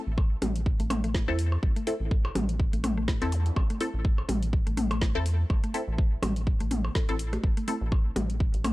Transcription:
0.07 0.36 A1 medium
0.18 kick loud
0.18 percussion blips soft
0.42 0.73 A1 loud
0.42 0.50 G3 medium
0.42 mid tom medium
0.42 open hi-hat loud
0.42 percussion blips medium
0.56 closed hi-hat soft
0.66 kick loud
0.79 1.29 A1 medium
0.79 0.84 A3 medium
0.79 closed hi-hat soft
0.90 0.99 A3 loud
0.90 mid tom loud
0.90 open hi-hat medium
0.90 percussion blips medium
1.04 1.10 A3 medium
1.04 closed hi-hat soft
1.14 1.18 A3 medium
1.14 kick loud
1.14 snare loud
1.28 1.57 E2 loud
1.28 1.38 C4 loud
1.28 1.38 E4 loud
1.28 1.38 A4 loud
1.39 open hi-hat loud
1.52 percussion blips soft
1.63 1.72 A1 loud
1.63 kick loud
1.76 1.83 A3 medium
1.76 closed hi-hat soft
1.87 1.95 C4 medium
1.87 1.95 E4 medium
1.87 1.95 A4 medium
1.87 open hi-hat loud
2.00 2.30 A1 medium
2.11 kick loud
2.25 percussion blips medium
2.35 2.66 A1 medium
2.35 2.44 G3 medium
2.35 mid tom medium
2.35 open hi-hat loud
2.35 percussion blips medium
2.49 closed hi-hat soft
2.60 kick loud
2.73 3.23 A1 medium
2.73 2.78 A3 medium
2.73 closed hi-hat soft
2.84 2.92 A3 loud
2.84 mid tom loud
2.84 open hi-hat loud
2.84 percussion blips soft
2.97 3.04 A3 medium
3.08 3.11 A3 medium
3.08 kick loud
3.08 snare loud
3.21 3.51 E2 loud
3.21 3.31 C4 loud
3.21 3.31 E4 medium
3.21 3.31 A4 loud
3.21 closed hi-hat soft
3.32 open hi-hat loud
3.32 zap medium
3.46 closed hi-hat soft
3.56 3.66 A1 loud
3.56 kick loud
3.56 percussion blips medium
3.70 3.77 A3 medium
3.70 closed hi-hat soft
3.81 3.88 C4 medium
3.81 3.88 E4 medium
3.81 3.88 A4 loud
3.81 open hi-hat medium
3.94 4.23 A1 medium
4.05 kick loud
4.18 percussion blips soft
4.29 4.60 A1 medium
4.29 4.37 G3 medium
4.29 mid tom medium
4.29 open hi-hat loud
4.29 percussion blips medium
4.43 closed hi-hat soft
4.53 kick loud
4.67 5.17 A1 medium
4.67 4.71 A3 medium
4.67 closed hi-hat soft
4.77 4.86 A3 loud
4.77 mid tom loud
4.77 open hi-hat medium
4.91 4.97 A3 medium
4.91 closed hi-hat soft
4.91 percussion blips medium
5.02 5.05 A3 medium
5.02 kick loud
5.02 snare loud
5.15 5.45 E2 medium
5.15 5.25 C4 loud
5.15 5.25 E4 medium
5.15 5.25 A4 loud
5.26 open hi-hat loud
5.50 5.59 A1 loud
5.50 kick loud
5.50 percussion blips soft
5.64 5.70 A3 medium
5.64 closed hi-hat soft
5.74 5.82 C4 medium
5.74 5.82 E4 medium
5.74 5.82 A4 loud
5.74 open hi-hat medium
5.88 6.17 A1 medium
5.98 kick loud
6.22 6.53 A1 medium
6.22 6.31 G3 medium
6.22 mid tom medium
6.22 open hi-hat loud
6.22 percussion blips medium
6.36 closed hi-hat soft
6.47 kick loud
6.60 6.90 A1 medium
6.60 6.65 A3 medium
6.60 closed hi-hat soft
6.71 6.79 A3 medium
6.71 mid tom medium
6.71 open hi-hat loud
6.84 percussion blips soft
6.95 6.99 A4 loud
6.95 kick loud
6.95 snare loud
7.09 7.38 A1 medium
7.09 7.15 C4 medium
7.09 7.15 E4 medium
7.09 7.15 A4 loud
7.09 closed hi-hat soft
7.19 open hi-hat loud
7.33 7.37 A3 medium
7.33 closed hi-hat soft
7.33 percussion blips medium
7.43 7.53 A1 loud
7.43 kick loud
7.57 7.64 A3 medium
7.57 closed hi-hat soft
7.68 7.73 A3 medium
7.68 7.75 C4 medium
7.68 7.75 E4 medium
7.68 7.75 A4 loud
7.68 open hi-hat loud
7.81 8.11 A1 medium
7.92 kick loud
7.92 percussion blips soft
8.16 8.47 A1 medium
8.16 8.24 G3 medium
8.16 mid tom medium
8.16 open hi-hat loud
8.16 percussion blips medium
8.30 closed hi-hat soft
8.40 kick loud
8.54 8.72 A1 medium
8.54 closed hi-hat soft
8.64 8.72 A3 loud
8.64 mid tom medium
8.64 open hi-hat medium
8.64 percussion blips medium

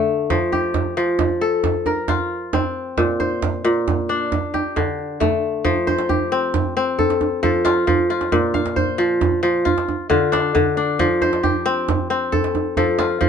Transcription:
0.00 0.35 D3 medium
0.00 1.86 A3 medium
0.00 0.41 D4 medium
0.00 0.52 G4 medium
0.30 0.96 F3 medium
0.30 djembe slap medium
0.30 djembe bass medium
0.52 1.94 G4 medium
0.52 djembe slap soft
0.52 djembe tone medium
0.74 djembe slap medium
0.74 djembe bass medium
0.97 3.03 F3 medium
1.19 djembe slap medium
1.19 djembe tone medium
1.19 djembe bass medium
1.41 1.92 A4 medium
1.64 djembe slap medium
1.64 djembe bass medium
1.86 3.14 A#4 medium
1.86 djembe tone medium
2.08 3.60 F4 medium
2.08 djembe slap medium
2.08 djembe bass medium
2.53 4.33 C4 medium
2.53 djembe slap medium
2.53 djembe tone medium
2.53 djembe bass medium
2.98 3.63 A#2 medium
2.98 djembe slap medium
2.98 djembe bass medium
3.20 4.39 C5 medium
3.20 djembe tone medium
3.42 djembe slap medium
3.42 djembe bass medium
3.64 4.36 A#2 medium
3.76 djembe slap soft
3.88 djembe slap medium
3.88 djembe tone medium
3.88 djembe bass medium
4.09 5.77 D4 medium
4.21 djembe slap soft
4.32 djembe slap medium
4.32 djembe bass medium
4.43 djembe slap soft
4.54 5.95 G4 medium
4.54 djembe tone medium
4.76 5.70 D3 medium
4.76 djembe slap medium
4.76 djembe bass medium
4.88 djembe slap soft
4.99 djembe slap soft
5.20 7.20 A3 medium
5.20 djembe slap medium
5.20 djembe tone medium
5.20 djembe bass medium
5.32 djembe slap soft
5.65 7.42 F3 medium
5.65 djembe bass medium
5.87 7.06 C5 medium
5.87 djembe tone medium
5.99 djembe slap medium
6.09 7.50 G4 medium
6.09 djembe bass medium
6.32 6.76 C4 medium
6.32 djembe slap soft
6.54 djembe slap medium
6.54 djembe tone medium
6.54 djembe bass medium
6.77 8.57 C4 medium
6.99 7.42 A4 medium
6.99 djembe bass medium
7.10 djembe slap medium
7.21 djembe tone medium
7.43 7.86 F3 medium
7.43 8.38 A4 medium
7.43 djembe bass medium
7.65 8.10 F4 medium
7.65 djembe slap medium
7.87 8.37 F3 medium
7.87 djembe tone medium
7.87 djembe bass medium
8.10 9.61 F4 medium
8.10 djembe slap soft
8.21 djembe slap medium
8.32 9.70 A#2 medium
8.32 djembe bass medium
8.54 9.54 F5 medium
8.54 djembe tone medium
8.66 djembe slap medium
8.76 9.95 C5 medium
8.76 djembe bass medium
8.98 9.42 F3 medium
9.21 djembe slap medium
9.21 djembe tone medium
9.21 djembe bass medium
9.43 9.70 F3 medium
9.65 10.09 F4 medium
9.65 djembe bass medium
9.78 djembe slap medium
9.89 djembe tone medium
10.10 10.53 D3 medium
10.10 11.61 F4 medium
10.10 djembe bass medium
10.32 10.77 D4 medium
10.32 djembe slap medium
10.55 11.04 D3 medium
10.55 djembe tone medium
10.55 djembe bass medium
10.77 12.45 D4 medium
10.77 djembe slap soft
10.99 12.76 F3 medium
10.99 djembe bass medium
11.22 12.40 C5 medium
11.22 djembe tone medium
11.33 djembe slap medium
11.43 12.85 G4 medium
11.43 djembe bass medium
11.66 12.10 C4 medium
11.89 djembe slap medium
11.89 djembe tone medium
11.89 djembe bass medium
12.10 13.28 C4 medium
12.32 12.77 A4 medium
12.32 djembe bass medium
12.44 djembe slap medium
12.55 djembe tone medium
12.77 13.19 F3 medium
12.77 13.28 A4 medium
12.77 djembe bass medium
12.99 13.28 F4 medium
12.99 djembe slap medium
13.21 13.28 F3 medium
13.21 djembe tone medium
13.21 djembe bass medium

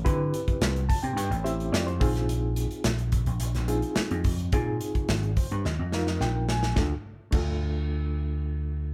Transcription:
0.05 0.31 D3 medium
0.05 0.83 C4 medium
0.05 0.83 E4 medium
0.05 0.82 G4 medium
0.05 0.83 B4 medium
0.05 kick medium
0.05 closed hi-hat medium
0.34 closed hi-hat medium
0.48 kick medium
0.48 closed hi-hat soft
0.61 0.87 C2 medium
0.61 snare medium
0.61 closed hi-hat medium
0.76 closed hi-hat soft
0.89 1.02 A5 medium
0.89 kick medium
0.89 open hi-hat medium
1.03 1.16 C3 medium
1.03 1.16 G5 medium
1.03 closed hi-hat soft
1.16 1.29 G2 medium
1.16 1.43 G5 medium
1.16 closed hi-hat medium
1.30 1.69 A1 medium
1.30 closed hi-hat soft
1.44 1.99 C4 medium
1.44 2.00 E4 medium
1.44 2.00 G4 medium
1.44 1.85 C5 medium
1.44 1.71 E5 medium
1.44 closed hi-hat medium
1.60 closed hi-hat soft
1.72 1.98 F2 medium
1.72 1.86 D5 medium
1.72 snare medium
1.72 closed hi-hat medium
1.87 2.26 C5 medium
1.87 closed hi-hat soft
2.00 2.67 A#1 medium
2.00 2.90 C4 medium
2.00 2.90 D#4 medium
2.00 2.90 F4 medium
2.00 2.90 G#4 medium
2.00 kick loud
2.00 open hi-hat medium
2.16 snare soft
2.16 closed hi-hat soft
2.29 closed hi-hat medium
2.56 closed hi-hat medium
2.71 closed hi-hat soft
2.84 3.23 A#1 medium
2.84 snare medium
2.84 closed hi-hat medium
2.98 closed hi-hat soft
3.12 kick medium
3.12 closed hi-hat medium
3.26 3.39 A#1 medium
3.26 closed hi-hat soft
3.40 3.53 A#1 medium
3.40 closed hi-hat medium
3.55 3.81 A#1 medium
3.55 snare soft
3.55 closed hi-hat soft
3.68 4.26 C4 medium
3.68 4.27 D#4 medium
3.68 4.27 F4 medium
3.68 4.26 G#4 medium
3.68 closed hi-hat medium
3.82 closed hi-hat soft
3.96 muted slap bass stroke soft
3.96 snare medium
3.96 closed hi-hat medium
4.11 4.49 F2 medium
4.11 closed hi-hat soft
4.24 kick medium
4.24 open hi-hat medium
4.39 closed hi-hat soft
4.52 4.78 A#2 medium
4.52 5.30 C4 medium
4.52 5.30 D#4 medium
4.52 5.31 F4 medium
4.52 5.31 G#4 medium
4.52 kick medium
4.52 closed hi-hat medium
4.81 closed hi-hat medium
4.95 kick medium
4.95 closed hi-hat soft
5.08 5.34 G#1 medium
5.08 snare medium
5.08 closed hi-hat medium
5.23 closed hi-hat soft
5.37 5.63 C5 medium
5.37 kick medium
5.37 open hi-hat medium
5.51 5.64 G2 medium
5.51 closed hi-hat soft
5.65 5.78 D#2 medium
5.65 5.91 D#5 medium
5.65 snare soft
5.79 6.17 F2 medium
5.92 6.51 C4 medium
5.92 6.51 D#4 medium
5.92 6.51 F4 medium
5.92 6.51 A#4 medium
5.92 6.06 F5 medium
5.92 snare medium
6.07 6.20 D#5 medium
6.07 snare soft
6.20 6.72 A#1 medium
6.20 6.47 G5 medium
6.20 snare medium
6.49 6.75 G#5 medium
6.49 snare medium
6.63 snare medium
6.74 6.92 D2 medium
6.74 6.91 A3 medium
6.74 6.92 D4 medium
6.74 6.92 F4 medium
6.74 kick medium
6.74 snare medium
6.78 6.93 A4 medium
7.31 8.94 D2 medium
7.31 8.94 A3 medium
7.31 8.94 D4 medium
7.31 8.94 F4 medium
7.31 kick medium
7.31 crash medium
7.35 8.94 A4 medium

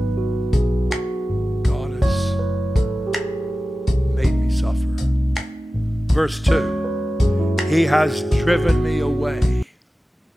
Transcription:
0.00 0.50 G#1 medium
0.00 1.98 F#3 soft
0.00 1.99 B3 soft
0.00 1.99 D#4 medium
0.00 0.18 B4 medium
0.17 0.55 F#4 medium
0.53 0.87 B1 medium
0.53 0.92 G#4 medium
0.53 kick medium
0.53 closed hi-hat medium
0.91 1.70 F#4 medium
0.91 finger snap loud
0.91 closed hi-hat medium
1.29 1.99 G#1 medium
1.65 kick medium
1.65 closed hi-hat medium
2.02 2.76 F#1 medium
2.02 4.21 F#3 soft
2.02 4.21 A3 soft
2.02 4.21 E4 soft
2.02 2.40 C#5 medium
2.02 kick medium
2.02 closed hi-hat medium
2.39 2.77 B4 medium
2.76 3.83 G#1 medium
2.76 3.07 A4 medium
2.76 kick medium
2.76 closed hi-hat medium
3.07 3.13 G4 medium
3.13 4.28 G#4 medium
3.13 finger snap medium
3.13 closed hi-hat medium
3.87 4.22 C2 medium
3.87 kick medium
3.87 closed hi-hat medium
4.24 4.95 B1 medium
4.24 6.43 A3 soft
4.24 6.43 C4 soft
4.24 4.27 D#4 medium
4.24 6.44 D#4 medium
4.24 kick medium
4.24 closed hi-hat medium
4.98 5.33 C2 medium
4.98 closed hi-hat medium
5.36 finger snap medium
5.36 closed hi-hat medium
5.74 6.43 A1 medium
6.09 kick medium
6.09 closed hi-hat medium
6.47 7.17 E2 medium
6.47 7.54 G#3 soft
6.47 7.54 C#4 soft
6.47 7.55 F#4 medium
6.47 6.65 C#5 medium
6.47 kick medium
6.47 closed hi-hat soft
6.84 7.22 B4 medium
7.20 8.28 F#2 medium
7.20 7.40 G#4 medium
7.20 kick medium
7.20 closed hi-hat medium
7.40 7.48 E4 medium
7.58 7.96 F#4 medium
7.58 finger snap medium
7.58 closed hi-hat medium
7.94 8.29 G#4 medium
8.31 8.66 A1 medium
8.31 8.50 G#4 medium
8.31 kick medium
8.31 closed hi-hat medium
8.49 8.68 F#4 medium
8.69 9.39 G#1 medium
8.69 9.63 B3 soft
8.69 9.63 D#4 soft
8.69 9.63 F#4 medium
8.69 kick medium
8.69 closed hi-hat medium
9.42 9.63 B1 medium
9.42 kick medium
9.42 closed hi-hat medium

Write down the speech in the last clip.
God has made me suffer. Verse 2 He has driven me away